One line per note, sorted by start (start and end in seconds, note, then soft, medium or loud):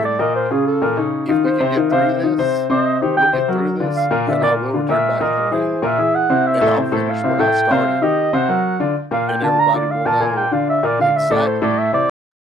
0.00 0.14 A2 medium
0.00 0.14 A3 medium
0.00 0.14 A4 medium
0.05 0.21 D5 medium
0.19 0.45 A#2 medium
0.19 0.45 A#3 medium
0.19 0.45 A#4 medium
0.19 0.35 D#5 medium
0.35 0.52 C5 medium
0.50 0.76 C#3 medium
0.50 0.77 C#4 medium
0.50 0.77 F4 medium
0.50 0.66 G#4 medium
0.67 1.11 A4 medium
0.82 0.95 A#2 medium
0.82 0.95 A#3 medium
0.82 0.95 A#4 medium
0.97 1.23 C#3 medium
0.97 1.23 C#4 medium
0.97 1.23 D#4 medium
1.28 1.54 D#3 medium
1.28 1.54 D#4 medium
1.28 1.55 F4 medium
1.45 1.78 C5 medium
1.60 1.73 C3 loud
1.60 1.73 C4 medium
1.60 1.74 C5 medium
1.76 1.89 D#3 medium
1.76 1.89 D#4 medium
1.76 1.89 F4 medium
1.76 1.93 A#4 medium
1.92 2.18 C3 medium
1.92 2.18 C4 medium
1.92 2.18 C5 medium
1.92 2.07 F5 loud
2.23 2.36 D#3 medium
2.23 2.36 D#4 medium
2.23 2.36 F4 medium
2.38 2.64 C3 medium
2.38 2.64 C4 medium
2.38 2.65 C5 medium
2.70 2.96 C3 medium
2.70 2.96 C4 medium
2.70 2.96 C5 medium
2.70 3.03 D#5 medium
3.02 3.27 D#3 medium
3.02 3.28 D#4 medium
3.02 3.28 G4 medium
3.02 3.16 C5 medium
3.17 3.32 G5 loud
3.33 3.46 C3 medium
3.33 3.46 C4 medium
3.33 3.46 C5 medium
3.48 3.74 F#3 medium
3.48 3.74 F#4 medium
3.48 3.74 A#4 medium
3.80 4.06 D3 medium
3.80 4.06 D4 medium
3.80 4.06 F4 medium
3.97 4.30 F5 medium
4.11 4.24 A#2 medium
4.11 4.24 A#3 medium
4.11 4.24 A#4 medium
4.27 4.40 D3 medium
4.27 4.40 D4 medium
4.27 4.40 F4 medium
4.27 4.42 E5 medium
4.42 4.68 A#2 medium
4.42 4.68 A#3 medium
4.42 4.68 A#4 medium
4.42 4.52 D5 loud
4.73 4.86 D3 medium
4.73 4.87 D4 medium
4.73 4.87 F4 medium
4.89 5.15 A#2 medium
4.89 5.15 A#3 medium
4.89 5.15 A#4 medium
4.89 5.23 E5 medium
5.20 5.46 A#2 medium
5.20 5.46 A#3 medium
5.20 5.47 A#4 medium
5.20 5.54 D#5 medium
5.51 5.77 E3 medium
5.51 5.78 E4 medium
5.51 5.78 G#4 medium
5.51 5.86 C5 medium
5.82 5.96 A#2 medium
5.82 5.96 A#3 medium
5.82 5.96 A#4 medium
5.82 6.17 E5 loud
5.98 6.24 E3 medium
5.98 6.24 E4 medium
5.98 6.24 G#4 medium
6.15 6.48 F#5 loud
6.30 6.55 C3 medium
6.30 6.56 C4 medium
6.30 6.56 E4 medium
6.47 6.79 E5 medium
6.61 6.74 A2 medium
6.61 6.74 A3 medium
6.61 6.74 A4 medium
6.77 6.90 C3 medium
6.77 6.90 C4 medium
6.77 6.90 E4 medium
6.77 7.11 C5 medium
6.92 7.18 A2 medium
6.92 7.18 A3 medium
6.92 7.18 A4 medium
7.09 7.42 F5 loud
7.24 7.37 C3 medium
7.24 7.37 C4 medium
7.24 7.37 E4 medium
7.39 7.65 A2 medium
7.39 7.65 A3 medium
7.39 7.65 A4 medium
7.39 7.73 G5 loud
7.70 7.96 C3 medium
7.70 7.96 C4 medium
7.70 7.96 C5 medium
7.70 8.04 F5 loud
8.02 8.27 D#3 medium
8.02 8.28 D#4 medium
8.02 8.28 G4 medium
8.02 8.36 D#5 medium
8.33 8.46 C3 medium
8.33 8.46 C4 medium
8.33 8.46 C5 medium
8.33 8.81 F#5 loud
8.48 8.74 F#3 medium
8.48 8.74 F#4 medium
8.48 8.75 A#4 medium
8.80 8.93 D3 medium
8.80 8.93 D4 medium
8.80 8.93 F4 medium
9.11 9.37 A#2 medium
9.11 9.37 A#3 medium
9.11 9.37 A#4 medium
9.11 9.30 F5 medium
9.28 9.43 G5 medium
9.42 9.68 D3 medium
9.42 9.68 D4 medium
9.42 9.68 F4 medium
9.42 9.61 A5 medium
9.59 9.75 A#5 loud
9.74 10.00 D3 medium
9.74 10.00 D4 medium
9.74 10.00 F4 medium
9.74 9.92 D5 medium
9.91 10.08 F5 medium
10.05 10.18 A#2 medium
10.05 10.19 A#3 medium
10.05 10.19 A#4 medium
10.05 10.23 A5 loud
10.20 10.46 A#2 medium
10.20 10.46 A#3 medium
10.20 10.47 A#4 medium
10.20 10.36 G#5 medium
10.37 10.55 G5 medium
10.51 10.77 D3 medium
10.51 10.78 D4 medium
10.51 10.78 F4 medium
10.51 10.68 F5 medium
10.69 10.87 E5 medium
10.83 10.96 A#2 medium
10.83 10.96 A#3 medium
10.83 10.96 A#4 medium
10.83 11.00 D5 medium
10.99 11.25 D3 medium
10.99 11.25 D4 medium
10.99 11.25 F4 medium
10.99 11.18 F5 loud
11.16 11.33 E5 medium
11.30 11.56 A2 medium
11.30 11.56 A3 medium
11.30 11.56 A4 medium
11.30 11.48 D5 loud
11.47 11.62 C5 medium
11.62 11.87 A2 loud
11.62 11.87 A3 medium
11.62 11.88 A4 medium
11.62 11.80 D5 medium
11.78 11.93 E5 loud
11.92 12.10 C3 medium
11.92 12.10 C4 medium
11.92 12.10 E4 medium
11.92 12.10 D5 loud